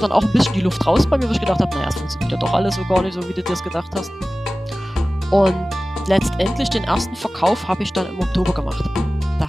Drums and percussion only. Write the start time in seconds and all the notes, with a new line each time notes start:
0.21 maracas
0.46 high bongo, claves, maracas
0.71 high bongo, maracas
0.96 high bongo, low bongo, maracas
1.21 high bongo, maracas
1.46 high bongo, claves, maracas
1.72 high bongo, maracas
1.96 high bongo, maracas
2.21 high bongo, claves, maracas
2.46 high bongo, maracas
2.71 maracas
2.96 high bongo, low bongo, claves, maracas
3.21 high bongo, maracas
3.46 high bongo, maracas
3.71 high bongo, claves, maracas
3.96 high bongo, maracas
4.22 maracas
4.46 high bongo, claves, maracas
4.71 high bongo, maracas
4.96 high bongo, low bongo, maracas
5.22 high bongo, maracas
5.46 high bongo, claves, maracas
5.71 high bongo, maracas
5.96 high bongo, maracas
6.21 high bongo, claves, maracas
6.46 high bongo, maracas
6.72 maracas
6.96 high bongo, low bongo, claves, maracas
7.21 high bongo, maracas
7.46 high bongo, maracas
7.71 high bongo, claves, maracas
7.96 high bongo, maracas
8.22 maracas
8.46 high bongo, claves, maracas
8.71 high bongo, maracas
8.96 high bongo, low bongo, maracas
9.20 high bongo, maracas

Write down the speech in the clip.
dann auch ein bisschen die Luft raus bei mir, wo ich gedacht habe, naja, es funktioniert ja doch alles so gar nicht so, wie du dir es gedacht hast. Und letztendlich den ersten Verkauf habe ich dann im Oktober gemacht. Da